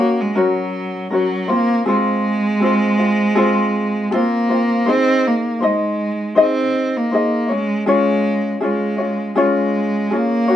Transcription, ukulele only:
0.00 0.35 C#4 soft
0.00 0.35 F#4 soft
0.00 0.36 C#5 soft
0.35 1.11 C#4 medium
0.35 1.11 F#4 medium
0.35 1.09 A#4 medium
0.35 1.12 C#5 medium
1.11 1.49 C#4 medium
1.11 1.49 F#4 medium
1.11 1.49 A#4 medium
1.11 1.48 C#5 medium
1.48 1.85 C4 soft
1.48 1.86 F4 medium
1.48 1.86 C5 medium
1.86 2.61 C4 medium
1.86 2.61 F4 medium
1.86 2.60 G#4 medium
1.86 2.64 C5 medium
2.60 2.99 C4 medium
2.60 2.98 F4 medium
2.60 2.63 G#4 medium
2.60 2.96 C5 medium
2.98 3.35 C4 soft
2.98 3.36 F4 soft
2.98 3.35 C5 medium
3.35 4.12 C4 medium
3.35 4.12 F4 medium
3.35 4.11 G#4 loud
3.35 4.14 C5 medium
4.11 4.50 C4 medium
4.11 4.50 F4 medium
4.11 4.14 G#4 medium
4.11 4.48 C5 medium
4.49 4.87 C4 soft
4.49 4.88 F4 medium
4.49 4.85 C5 medium
4.86 5.61 D#4 medium
4.86 5.62 G#4 medium
4.86 5.59 C5 medium
4.86 5.60 D#5 medium
5.60 6.35 D#4 medium
5.60 6.34 C5 medium
5.60 6.35 D#5 medium
6.35 7.11 D#4 medium
6.35 7.13 G#4 medium
6.35 7.10 C5 medium
6.35 7.11 D#5 medium
7.11 7.50 D#4 medium
7.11 7.50 G#4 medium
7.11 7.49 C5 medium
7.11 7.48 D#5 medium
7.49 7.86 C#4 soft
7.49 7.86 C#5 medium
7.86 8.61 C#4 medium
7.86 8.62 F4 medium
7.86 8.59 G#4 medium
7.86 8.64 C#5 medium
8.61 8.99 C#4 medium
8.61 8.99 F4 medium
8.61 8.99 G#4 medium
8.61 8.97 C#5 medium
8.98 9.35 C#4 soft
8.98 9.36 F4 soft
8.98 9.36 C#5 soft
9.36 10.11 C#4 medium
9.36 10.12 F4 medium
9.36 10.10 G#4 medium
9.36 10.14 C#5 medium
10.11 10.49 C#4 medium
10.11 10.49 F4 medium
10.11 10.49 G#4 medium
10.11 10.47 C#5 medium
10.48 10.56 C#4 soft
10.48 10.56 F#4 medium
10.48 10.56 C#5 medium

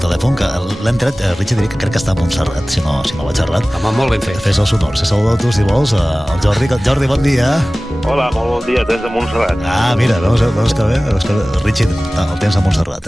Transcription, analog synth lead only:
0.00 2.14 C#5 medium
2.77 3.08 C#5 medium
3.07 3.66 B4 medium
3.64 3.93 C#5 medium
3.94 4.55 C#5 medium
4.53 5.09 E5 loud
5.10 5.37 E5 loud
5.40 5.94 G#5 loud
7.46 7.77 C#5 medium
7.75 8.35 B4 medium
8.33 8.61 C#5 loud
8.62 8.93 D#5 medium
8.92 9.22 F#5 loud
9.21 11.25 C#5 loud
11.26 11.86 C#5 medium
11.84 12.31 D#5 loud
12.29 12.73 F#5 loud
12.72 12.83 D#5 medium

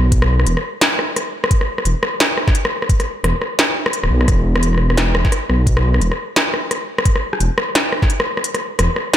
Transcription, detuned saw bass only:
0.00 0.46 B1 loud
0.47 0.56 E1 medium
1.85 1.94 E1 medium
3.23 3.33 E1 medium
4.03 4.10 D1 medium
4.10 4.27 B1 loud
4.28 5.14 E1 loud
5.14 5.24 E1 medium
5.49 6.00 B1 loud
6.01 6.10 E1 medium
7.40 7.49 E1 medium
8.79 8.88 E1 medium

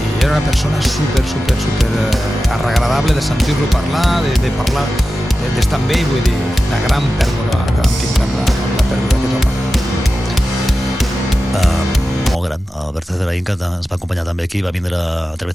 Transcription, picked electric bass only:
0.00 0.15 G#1 loud
0.22 0.46 G#1 loud
0.53 0.78 G#1 loud
0.85 1.10 G#1 medium
1.17 1.42 F2 loud
1.49 1.74 G#1 loud
1.80 2.05 G#1 loud
2.13 2.38 G#1 medium
2.44 2.69 G#1 medium
2.77 3.01 G#1 loud
3.08 3.33 G#1 loud
3.40 3.65 G#1 loud
3.72 3.97 F2 loud
4.04 4.28 G#1 loud
4.36 4.60 G#1 medium
4.67 4.92 G#1 loud
4.99 5.24 G#1 medium
5.30 5.55 G#1 loud
5.62 5.87 G#1 medium
5.94 6.19 G#1 loud
6.26 6.51 F2 medium
6.58 6.82 G#1 medium
6.89 7.14 G#1 medium
7.21 7.46 G#1 medium
7.53 7.77 A#1 medium
7.85 8.10 C2 loud
8.16 8.42 C2 loud
8.48 8.74 C2 loud
8.79 9.05 C2 loud
9.11 9.37 C3 loud
9.42 9.69 C2 medium
9.74 10.00 C2 loud
10.06 10.32 A#1 medium
10.37 10.90 C2 loud
11.00 11.53 C2 medium
11.63 11.90 C2 loud
11.95 12.21 C2 medium
12.27 12.35 C2 loud

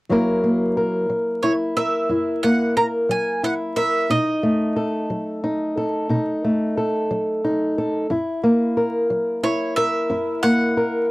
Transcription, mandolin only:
1.43 1.52 C#5 medium
1.77 2.45 E5 medium
2.43 2.74 F#5 medium
2.77 2.86 A#5 medium
3.11 3.41 G#5 medium
3.44 3.53 F#5 medium
3.76 4.11 E5 medium
4.11 5.06 D#5 medium
9.44 9.74 C#5 medium
9.76 10.39 E5 medium
10.43 11.05 F#5 loud

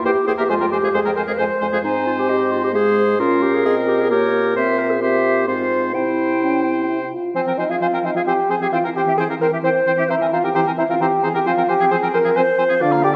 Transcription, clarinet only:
0.05 0.27 G4 medium
0.28 0.33 G#4 medium
0.39 0.51 G4 medium
0.50 0.71 F4 medium
0.71 0.96 G4 medium
0.94 1.16 G#4 medium
1.16 1.40 A#4 medium
1.38 1.83 C5 medium
1.84 2.06 D#4 medium
2.07 2.12 F4 medium
2.18 2.28 G4 medium
2.29 2.53 G4 medium
2.52 2.63 F4 medium
2.64 2.69 G4 medium
2.75 3.21 G#4 medium
3.20 3.44 F4 medium
3.42 3.55 G4 medium
3.54 3.65 G#4 medium
3.65 3.76 G#4 medium
3.88 4.01 G4 medium
4.00 4.10 G#4 medium
4.11 4.55 G4 medium
4.56 4.80 C5 medium
4.79 4.92 A#4 medium
4.91 5.03 G#4 medium
5.01 5.49 G4 medium
5.47 5.93 F4 medium
5.94 6.86 E4 soft
7.36 7.41 C4 soft
7.47 7.52 C4 soft
7.58 7.64 C4 soft
7.70 7.75 C4 soft
7.81 7.86 C4 soft
7.92 7.97 C4 soft
8.04 8.09 C4 soft
8.15 8.20 C4 soft
8.27 8.32 C4 medium
8.49 8.54 C4 soft
8.60 8.66 C4 soft
8.72 8.77 C4 medium
8.84 8.89 C4 soft
8.95 9.01 C4 soft
9.06 9.12 C4 soft
9.18 9.23 C4 soft
9.30 9.35 C4 soft
9.42 9.47 C4 soft
9.53 9.58 C4 soft
9.64 9.69 C4 medium
9.87 9.92 C4 soft
9.99 10.04 C4 soft
10.10 10.15 C4 soft
10.21 10.26 C4 soft
10.33 10.38 C4 soft
10.43 10.49 C4 soft
10.55 10.61 C4 medium
10.67 10.72 C4 soft
10.78 10.83 C4 soft
10.90 10.95 C4 medium
11.02 11.07 C4 medium
11.24 11.29 C4 soft
11.35 11.40 C4 medium
11.47 11.52 C4 medium
11.58 11.63 C4 soft
11.70 11.74 C4 soft
11.82 11.86 C4 medium
11.91 11.96 C4 medium
12.03 12.08 C4 medium
12.14 12.19 C4 soft
12.26 12.31 C4 medium
12.37 12.42 C4 medium
12.59 12.64 C4 medium
12.70 12.75 C4 medium
12.81 12.94 D4 medium
12.93 13.05 A#3 soft
13.04 13.15 D4 soft

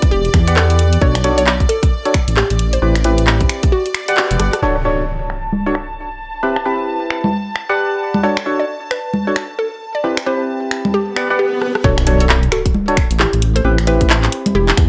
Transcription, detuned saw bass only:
0.11 0.29 E1 medium
0.34 0.98 E2 loud
1.02 1.65 B1 loud
2.28 2.43 A1 loud
2.51 2.78 A1 medium
2.82 3.46 A1 loud
4.31 4.37 E1 medium
4.40 4.50 G1 medium
11.84 12.48 B1 loud
13.11 13.26 A1 loud
13.33 13.61 A1 medium
13.65 14.28 A1 loud
14.55 14.73 E1 medium
14.77 14.88 E2 loud

